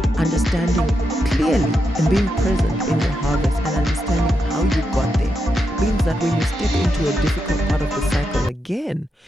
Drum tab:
CC |----------------|----------------|----------------|----------------|
HH |xxoxxxoxxxoxxxox|xxoxxxoxxxoxxxox|xxoxxxoxxxoxxxox|xxoxxxoxxxoxxxo-|
CP |----x-------x---|----x-------x---|----x-------x---|----x-------x---|
BD |o---o---o---o---|o---o---o---o---|o---o---o---o---|o---o---o---o---|

CC |x---------------|
HH |xxoxxxoxxxoxxxox|
CP |----x-------x---|
BD |o---o---o---o---|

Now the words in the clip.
understanding clearly and being present in your harvest and understanding how you got there means that when you step into a difficult part of the cycle again,